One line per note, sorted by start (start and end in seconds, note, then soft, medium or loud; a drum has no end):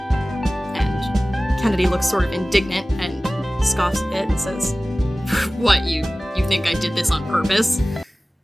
0.00 0.11 C4 soft
0.00 0.11 E4 soft
0.00 0.10 G4 medium
0.00 0.42 B4 medium
0.00 0.43 G5 loud
0.10 0.63 G1 medium
0.10 0.28 G2 medium
0.10 0.28 D3 medium
0.10 0.28 G3 medium
0.10 0.28 B3 medium
0.10 0.28 D4 medium
0.10 0.27 G4 medium
0.10 1.50 G4 medium
0.10 0.34 C5 medium
0.10 0.39 E5 medium
0.10 kick loud
0.10 snare soft
0.20 snare soft
0.28 0.43 G3 soft
0.28 0.45 B3 soft
0.28 0.45 D4 soft
0.28 0.46 G4 medium
0.28 snare soft
0.34 1.50 B4 medium
0.39 1.50 D5 medium
0.43 0.62 G3 medium
0.43 0.63 B3 medium
0.43 0.63 D4 medium
0.43 0.78 D5 medium
0.43 0.79 A5 medium
0.43 kick medium
0.43 snare loud
0.43 hi-hat pedal medium
0.47 0.61 G4 medium
0.63 0.80 G3 soft
0.63 0.80 B3 soft
0.63 0.80 D4 medium
0.63 0.80 G4 soft
0.63 snare soft
0.79 1.10 A1 medium
0.79 0.98 G2 medium
0.79 0.98 D3 medium
0.79 0.98 G3 medium
0.79 0.97 B3 loud
0.79 0.97 D4 medium
0.79 0.96 G4 medium
0.79 1.29 B4 medium
0.79 1.33 G5 loud
0.79 kick medium
0.79 snare soft
0.89 snare soft
0.97 1.14 G3 soft
0.97 1.15 B3 soft
0.97 1.15 D4 soft
0.97 1.15 G4 soft
0.97 snare soft
1.15 1.45 B1 medium
1.15 1.33 G3 medium
1.15 1.32 B3 medium
1.15 1.32 D4 medium
1.15 1.31 G4 medium
1.15 kick medium
1.15 snare loud
1.15 hi-hat pedal medium
1.32 1.48 G3 soft
1.32 1.49 B3 soft
1.32 1.49 D4 medium
1.32 1.49 G4 medium
1.32 1.82 C5 medium
1.32 1.82 A5 loud
1.32 snare soft
1.49 2.02 C2 medium
1.49 1.67 C3 medium
1.49 1.67 G3 medium
1.49 1.67 C4 medium
1.49 1.67 E4 medium
1.49 1.66 G4 medium
1.49 kick loud
1.49 snare soft
1.58 snare soft
1.67 1.84 C4 soft
1.67 1.84 E4 soft
1.67 1.85 G4 soft
1.67 snare soft
1.84 2.02 G3 medium
1.84 2.02 C4 medium
1.84 2.02 E4 medium
1.84 2.88 G4 medium
1.84 2.01 G4 medium
1.84 2.05 B4 medium
1.84 2.18 C5 medium
1.84 2.12 D5 medium
1.84 2.21 G5 medium
1.84 kick medium
1.84 snare loud
1.84 hi-hat pedal medium
2.02 2.19 C4 soft
2.02 2.20 E4 medium
2.02 2.20 G4 medium
2.02 2.89 C5 medium
2.02 snare soft
2.12 2.90 E5 medium
2.19 2.72 G1 medium
2.19 2.37 C3 medium
2.19 2.38 G3 medium
2.19 2.38 C4 medium
2.19 2.37 E4 medium
2.19 2.69 E4 medium
2.19 2.36 G4 medium
2.19 2.69 C5 medium
2.19 kick loud
2.19 snare soft
2.36 2.54 C4 soft
2.36 2.54 E4 soft
2.36 2.55 G4 medium
2.36 snare soft
2.54 2.72 G3 medium
2.54 2.73 C4 medium
2.54 2.72 E4 medium
2.54 2.70 G4 medium
2.54 kick medium
2.54 snare medium
2.54 hi-hat pedal medium
2.71 2.90 C4 soft
2.71 2.89 E4 medium
2.71 2.89 G4 medium
2.71 snare medium
2.89 3.23 C2 medium
2.89 3.07 C3 medium
2.89 3.07 G3 medium
2.89 3.07 D4 medium
2.89 3.06 E4 medium
2.89 3.05 G4 medium
2.89 kick loud
2.89 snare soft
3.06 3.23 D4 soft
3.06 3.24 E4 medium
3.06 3.24 G4 medium
3.06 snare soft
3.23 3.59 B1 medium
3.23 3.42 G3 medium
3.23 3.42 D4 medium
3.23 3.42 E4 medium
3.23 4.29 G4 medium
3.23 3.41 G4 medium
3.23 4.29 C5 medium
3.23 3.42 D5 medium
3.23 4.30 E5 medium
3.23 snare loud
3.23 hi-hat pedal medium
3.42 3.59 D4 soft
3.42 3.59 E4 soft
3.42 3.59 G4 medium
3.42 3.60 C5 medium
3.42 snare soft
3.51 snare soft
3.59 3.93 C2 medium
3.59 3.77 C3 medium
3.59 3.77 G3 medium
3.59 3.77 D4 medium
3.59 3.77 E4 medium
3.59 3.76 G4 medium
3.59 3.78 A4 medium
3.59 kick loud
3.59 snare soft
3.76 3.94 D4 soft
3.76 3.95 E4 soft
3.76 3.94 G4 soft
3.76 3.95 D5 medium
3.76 snare soft
3.85 snare soft
3.93 4.28 D2 medium
3.93 4.12 G3 medium
3.93 4.12 D4 medium
3.93 4.13 E4 medium
3.93 4.11 G4 medium
3.93 4.12 C5 medium
3.93 snare medium
3.93 hi-hat pedal medium
4.11 4.30 D4 soft
4.11 4.31 E4 medium
4.11 4.30 G4 medium
4.11 4.30 A4 medium
4.11 snare soft
4.29 4.63 G1 medium
4.29 4.48 G2 medium
4.29 4.48 D3 medium
4.29 4.48 G3 medium
4.29 4.47 B3 medium
4.29 4.47 D4 medium
4.29 5.68 G4 medium
4.29 5.32 G4 medium
4.29 4.45 G4 medium
4.29 4.51 C5 medium
4.29 kick loud
4.29 snare soft
4.33 4.58 E5 medium
4.46 4.63 G3 soft
4.46 4.63 B3 soft
4.46 4.64 D4 soft
4.46 4.64 G4 soft
4.46 snare soft
4.51 5.68 B4 medium
4.58 5.70 D5 medium
4.63 4.98 A1 medium
4.63 4.82 G3 medium
4.63 4.82 B3 medium
4.63 4.83 D4 medium
4.63 4.82 G4 medium
4.63 snare loud
4.63 hi-hat pedal medium
4.81 5.00 G3 soft
4.81 5.00 B3 soft
4.81 5.00 D4 soft
4.81 5.00 G4 medium
4.81 snare soft
4.89 snare soft
4.98 5.33 B1 medium
4.98 5.17 G2 medium
4.98 5.17 D3 medium
4.98 5.18 G3 medium
4.98 5.18 B3 loud
4.98 5.17 D4 medium
4.98 5.16 G4 medium
4.98 kick loud
4.98 snare soft
5.16 5.33 G3 soft
5.16 5.34 B3 medium
5.16 5.35 D4 medium
5.16 5.35 G4 medium
5.16 snare soft
5.25 snare soft
5.32 5.68 D2 medium
5.32 5.52 G3 medium
5.32 5.51 B3 medium
5.32 5.51 D4 medium
5.32 snare medium
5.32 hi-hat pedal medium
5.37 5.50 G4 medium
5.50 5.68 G3 soft
5.50 5.69 B3 medium
5.50 5.69 D4 medium
5.50 5.69 G4 medium
5.50 snare soft
5.59 snare soft
5.68 6.03 C2 medium
5.68 5.87 C3 medium
5.68 5.87 G3 medium
5.68 5.87 C4 medium
5.68 5.85 E4 medium
5.68 5.84 G4 medium
5.68 5.87 G5 medium
5.68 kick loud
5.68 snare soft
5.86 6.02 C4 soft
5.86 6.02 E4 soft
5.86 6.03 G4 medium
5.86 6.19 E5 loud
5.86 snare soft
6.02 6.21 E2 loud
6.02 6.21 G3 medium
6.02 6.21 C4 medium
6.02 6.20 E4 medium
6.02 6.19 G4 medium
6.02 7.08 G4 medium
6.02 6.25 B4 medium
6.02 7.09 E5 medium
6.02 snare loud
6.02 hi-hat pedal medium
6.20 6.39 C4 soft
6.20 6.39 E4 soft
6.20 6.38 G4 medium
6.20 6.71 D5 medium
6.20 muted upright bass stroke soft
6.20 snare soft
6.25 7.09 C5 medium
6.30 snare soft
6.38 6.73 G2 medium
6.38 6.57 C3 medium
6.38 6.57 G3 medium
6.38 6.57 C4 medium
6.38 6.56 E4 medium
6.38 6.55 G4 medium
6.38 kick medium
6.38 snare soft
6.56 6.72 C4 soft
6.56 6.73 E4 soft
6.56 6.74 G4 medium
6.56 snare soft
6.65 snare soft
6.73 7.08 A2 medium
6.73 6.91 G3 medium
6.73 6.91 C4 medium
6.73 6.90 E4 medium
6.73 6.89 G4 medium
6.73 7.08 C5 medium
6.73 snare loud
6.73 hi-hat pedal medium
6.90 7.08 C4 soft
6.90 7.09 E4 soft
6.90 7.08 G4 medium
6.90 snare soft
7.00 snare soft
7.08 7.26 G2 medium
7.08 7.43 G2 medium
7.08 7.26 D3 medium
7.08 7.25 G3 medium
7.08 7.25 B3 medium
7.08 7.24 D4 medium
7.08 8.03 G4 medium
7.08 7.23 G4 medium
7.08 7.30 C5 medium
7.08 7.36 E5 medium
7.08 kick loud
7.08 snare soft
7.25 7.42 G3 soft
7.25 7.43 B3 soft
7.25 7.43 D4 medium
7.25 7.43 G4 medium
7.25 snare soft
7.30 8.03 B4 medium
7.36 8.03 D5 medium
7.43 7.78 F2 medium
7.43 7.61 G3 medium
7.43 7.61 B3 medium
7.43 7.61 D4 medium
7.43 7.60 G4 medium
7.43 snare loud
7.43 hi-hat pedal medium
7.61 7.77 G3 soft
7.61 7.78 B3 soft
7.61 7.78 D4 medium
7.61 7.78 G4 medium
7.61 snare soft
7.70 snare soft
7.77 8.03 E2 medium
7.77 7.96 G2 medium
7.77 7.96 D3 loud
7.77 7.96 G3 medium
7.77 7.96 B3 medium
7.77 7.96 D4 medium
7.77 7.95 G4 loud
7.77 kick medium
7.77 snare soft
7.96 8.03 G3 soft
7.96 8.03 B3 soft
7.96 8.03 D4 soft
7.96 8.03 G4 medium
7.96 8.03 E5 medium
7.96 snare soft